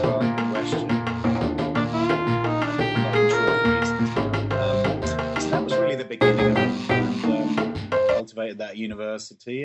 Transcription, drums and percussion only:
0.03 high bongo medium
0.03 low bongo medium
0.03 high conga medium
0.03 low timbale medium
0.03 short guiro medium
0.21 high conga soft
0.21 short guiro medium
0.38 high bongo medium
0.38 high conga soft
0.38 high timbale medium
0.38 long guiro medium
0.38 claves medium
0.55 high bongo soft
0.55 high conga soft
0.55 high timbale medium
0.72 high bongo medium
0.72 high conga medium
0.72 short guiro medium
0.89 high bongo soft
0.89 high conga soft
0.89 high timbale medium
0.89 short guiro medium
1.06 high bongo medium
1.06 high conga soft
1.06 high timbale medium
1.06 long guiro medium
1.06 claves medium
1.24 high bongo soft
1.24 high conga soft
1.24 high timbale medium
1.35 high timbale medium
1.41 high bongo medium
1.41 low bongo medium
1.41 high conga medium
1.41 short guiro medium
1.58 high conga medium
1.58 low timbale medium
1.58 short guiro medium
1.58 claves medium
1.75 high bongo medium
1.75 high conga soft
1.75 high timbale medium
1.75 long guiro medium
1.92 high conga soft
2.09 high bongo medium
2.09 high conga medium
2.09 high timbale medium
2.09 short guiro medium
2.09 claves medium
2.27 high conga soft
2.27 short guiro medium
2.44 high bongo medium
2.44 high conga soft
2.44 high timbale medium
2.44 long guiro medium
2.61 high conga soft
2.61 high timbale medium
2.61 claves medium
2.78 high bongo medium
2.78 low bongo medium
2.78 high conga medium
2.78 short guiro medium
2.95 high conga soft
2.95 short guiro medium
3.13 high bongo medium
3.13 high conga soft
3.13 high timbale medium
3.13 long guiro medium
3.13 claves medium
3.30 high bongo soft
3.30 high conga soft
3.30 high timbale medium
3.47 high bongo medium
3.47 high conga medium
3.47 short guiro medium
3.64 high bongo soft
3.64 high conga soft
3.64 high timbale medium
3.64 short guiro medium
3.82 high bongo medium
3.82 high conga soft
3.82 high timbale medium
3.82 long guiro medium
3.82 claves medium
3.99 high bongo soft
3.99 high conga soft
4.16 high bongo medium
4.16 low bongo medium
4.16 high conga medium
4.16 high timbale medium
4.16 low timbale medium
4.16 short guiro medium
4.33 high conga medium
4.33 high timbale medium
4.33 short guiro medium
4.33 claves medium
4.50 high bongo medium
4.50 high conga soft
4.50 high timbale medium
4.50 long guiro medium
4.67 high conga soft
4.84 high bongo medium
4.84 high conga medium
4.84 high timbale medium
4.84 short guiro medium
4.84 claves medium
5.02 high conga soft
5.02 short guiro medium
5.19 high bongo medium
5.19 high conga soft
5.19 high timbale medium
5.19 long guiro medium
5.36 high conga soft
5.36 high timbale medium
5.36 claves medium
5.52 high bongo medium
5.52 low bongo medium
5.52 high conga medium
5.52 low timbale medium
5.52 short guiro medium
5.70 high conga soft
5.70 short guiro medium
6.21 low bongo loud
6.21 low conga medium
6.21 high timbale medium
6.21 long guiro medium
6.21 claves medium
6.38 low bongo medium
6.38 low conga medium
6.38 high timbale loud
6.38 long guiro loud
6.38 claves loud
6.55 low bongo loud
6.55 low conga medium
6.55 high timbale medium
6.55 long guiro loud
6.55 claves medium
6.89 low bongo medium
6.89 low conga loud
6.89 high timbale loud
6.89 claves medium
7.24 high bongo medium
7.24 high conga soft
7.24 long guiro medium
7.41 high bongo soft
7.41 high conga soft
7.57 high bongo medium
7.57 high conga medium
7.57 high timbale loud
7.57 low timbale medium
7.57 short guiro medium
7.57 claves medium
7.75 high bongo soft
7.75 high conga soft
7.75 short guiro medium
7.92 high bongo medium
7.92 high conga soft
7.92 high timbale medium
7.92 long guiro medium
8.09 high bongo soft
8.09 high conga soft
8.09 high timbale medium
8.09 claves medium

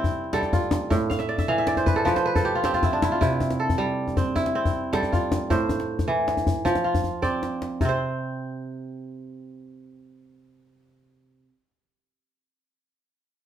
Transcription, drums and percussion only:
0.04 djembe tone medium
0.04 djembe bass medium
0.24 djembe slap soft
0.33 djembe slap medium
0.43 djembe tone soft
0.53 djembe slap soft
0.53 djembe bass medium
0.71 djembe slap medium
0.71 djembe tone medium
0.91 djembe bass medium
1.11 djembe tone medium
1.20 djembe slap soft
1.38 djembe tone medium
1.38 djembe bass medium
1.48 djembe slap soft
1.67 djembe slap medium
1.77 djembe tone medium
1.87 djembe slap soft
1.87 djembe bass medium
1.96 djembe slap soft
2.06 djembe tone medium
2.16 djembe slap medium
2.26 djembe slap soft
2.36 djembe tone medium
2.36 djembe bass medium
2.55 djembe slap soft
2.64 djembe slap medium
2.74 djembe tone soft
2.83 djembe slap soft
2.83 djembe bass medium
3.02 djembe slap medium
3.02 djembe tone medium
3.21 djembe bass medium
3.40 djembe tone medium
3.51 djembe slap medium
3.70 djembe tone medium
3.70 djembe bass medium
3.79 djembe slap soft
4.08 djembe tone soft
4.17 djembe slap soft
4.17 djembe bass medium
4.36 djembe tone medium
4.46 djembe slap soft
4.65 djembe tone medium
4.65 djembe bass medium
4.84 djembe slap soft
4.93 djembe slap medium
5.03 djembe tone soft
5.13 djembe slap soft
5.13 djembe bass medium
5.32 djembe slap medium
5.32 djembe tone medium
5.51 djembe bass medium
5.60 djembe slap soft
5.69 djembe slap soft
5.69 djembe tone medium
5.80 djembe slap soft
5.99 djembe slap soft
5.99 djembe tone soft
5.99 djembe bass soft
6.09 djembe slap soft
6.28 djembe slap medium
6.37 djembe tone medium
6.47 djembe bass medium
6.66 djembe slap soft
6.66 djembe tone medium
6.75 djembe slap medium
6.95 djembe tone medium
6.95 djembe bass medium
7.04 djembe bass soft
7.23 djembe bass soft
7.43 djembe slap medium
7.62 djembe slap medium
7.81 djembe bass medium

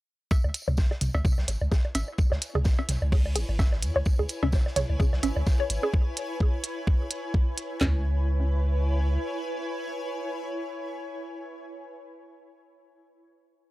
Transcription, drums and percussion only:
0.31 kick loud
0.31 tambourine medium
0.31 cowbell medium
0.44 low woodblock medium
0.54 closed hi-hat medium
0.54 tambourine medium
0.68 mid tom medium
0.68 low woodblock soft
0.77 kick loud
0.77 snare loud
0.77 tambourine medium
0.91 snare soft
0.91 low woodblock medium
1.01 closed hi-hat medium
1.01 mid tom medium
1.01 tambourine medium
1.15 cowbell medium
1.15 low woodblock medium
1.25 kick loud
1.25 mid tom medium
1.25 tambourine medium
1.38 snare medium
1.38 low woodblock soft
1.48 closed hi-hat medium
1.48 tambourine medium
1.61 low woodblock medium
1.72 kick loud
1.72 snare loud
1.72 tambourine medium
1.85 low woodblock medium
1.95 closed hi-hat medium
1.95 tambourine medium
1.95 cowbell medium
2.08 low woodblock soft
2.18 kick loud
2.18 tambourine medium
2.32 snare soft
2.32 low woodblock medium
2.42 closed hi-hat medium
2.42 tambourine medium
2.55 mid tom medium
2.55 low woodblock medium
2.64 kick loud
2.64 snare loud
2.64 tambourine medium
2.79 cowbell medium
2.79 low woodblock soft
2.89 snare soft
2.89 closed hi-hat medium
2.89 mid tom medium
2.89 tambourine medium
3.02 low woodblock medium
3.12 kick loud
3.12 open hi-hat medium
3.26 low woodblock medium
3.36 closed hi-hat medium
3.36 tambourine medium
3.49 low woodblock soft
3.59 kick loud
3.59 snare loud
3.59 tambourine medium
3.59 cowbell medium
3.72 snare soft
3.72 low woodblock medium
3.82 closed hi-hat loud
3.82 tambourine medium
3.96 low woodblock medium
4.05 kick loud
4.05 tambourine medium
4.19 low woodblock soft
4.29 closed hi-hat medium
4.29 tambourine medium
4.43 mid tom loud
4.43 cowbell medium
4.43 low woodblock medium
4.52 kick loud
4.52 snare loud
4.52 tambourine medium
4.66 snare soft
4.66 low woodblock medium
4.76 snare soft
4.76 closed hi-hat loud
4.76 mid tom medium
4.76 tambourine medium
4.90 low woodblock soft
5.00 kick loud
5.00 mid tom loud
5.00 tambourine medium
5.13 snare medium
5.13 low woodblock medium
5.23 closed hi-hat medium
5.23 tambourine medium
5.23 cowbell medium
5.37 low woodblock medium
5.46 kick loud
5.46 snare loud
5.46 tambourine medium
5.60 low woodblock soft
5.70 closed hi-hat loud
5.70 tambourine medium
5.83 low woodblock medium
5.94 kick loud
6.17 closed hi-hat loud
6.40 kick loud
6.64 closed hi-hat medium
6.87 kick loud
7.11 closed hi-hat medium
7.34 kick loud
7.58 closed hi-hat loud
7.81 snare loud
7.81 clap medium
7.81 floor tom loud

